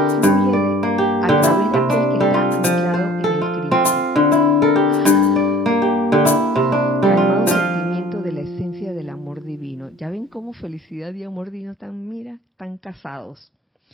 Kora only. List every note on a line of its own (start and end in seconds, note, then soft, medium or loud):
0.00 0.28 D3 medium
0.00 0.70 C4 medium
0.00 1.06 E4 medium
0.00 0.98 G4 medium
0.00 0.89 A4 medium
0.00 1.07 A#4 medium
0.23 1.48 G2 medium
0.53 1.64 D5 medium
0.83 2.26 A#3 medium
0.98 1.28 G4 medium
1.29 1.48 D3 medium
1.29 2.70 G4 medium
1.43 2.40 E4 medium
1.74 2.69 C3 medium
1.90 3.58 D4 medium
2.20 2.69 G3 medium
2.20 3.23 A4 medium
2.34 3.41 F4 medium
2.64 3.90 F3 medium
2.94 4.12 C5 medium
3.24 4.56 A4 medium
3.42 3.71 F4 medium
3.71 5.51 C4 medium
3.71 3.85 F4 medium
3.85 4.38 F4 medium
4.16 5.11 D3 medium
4.32 5.88 E4 medium
4.62 5.72 A4 medium
4.62 5.89 A#4 medium
4.76 5.81 G4 medium
5.05 6.32 G2 medium
5.36 6.47 D5 medium
5.66 7.09 A#3 medium
5.82 6.12 G4 medium
6.12 6.32 D3 medium
6.12 7.54 G4 medium
6.25 7.23 E4 medium
6.56 7.52 C3 medium
6.72 8.40 D4 medium
7.03 7.52 G3 medium
7.03 8.35 A4 medium
7.17 7.50 F4 medium
7.47 11.39 F3 medium
7.47 11.41 F4 medium
7.55 11.43 F5 medium